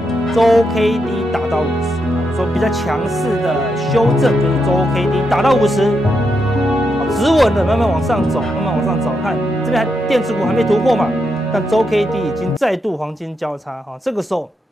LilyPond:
<<
  \new Staff \with { instrumentName = "Felt piano" } { \time 4/4 \key cis \dorian \tempo 4 = 59 e,8 gis8 fis'8 gis'8 b,8 gis8 fis'8 gis'8 | cis,8 cis'8 gis'8 cis''8 gis,8 cis'8 gis'8 cis''8 | dis,8 ais8 fis'8 ais'8 ais,8 ais8 fis'8 ais'8 | }
  \new Staff \with { instrumentName = "Harp" } { \time 4/4 \key cis \dorian <fis gis e' fis'>1 | <cis cis' e' gis'>1 | <dis ais dis' fis'>1 | }
  \new Staff \with { instrumentName = "Viola section" } { \time 4/4 \key cis \dorian << { e'4 fis'4 gis'4 fis'4 | e'4 gis'4 fis'4 e'8 cis'8 | dis'1 | } \\ { gis8 b8 ais8 gis8 e4 fis4 | gis8 e8 fis8 gis8 ais4 gis4 | fis1 | } >> }
  \new Staff \with { instrumentName = "Cello section" } { \clef bass \time 4/4 \key cis \dorian e,2. dis,4 | cis,2. e,4 | dis,1 | }
>>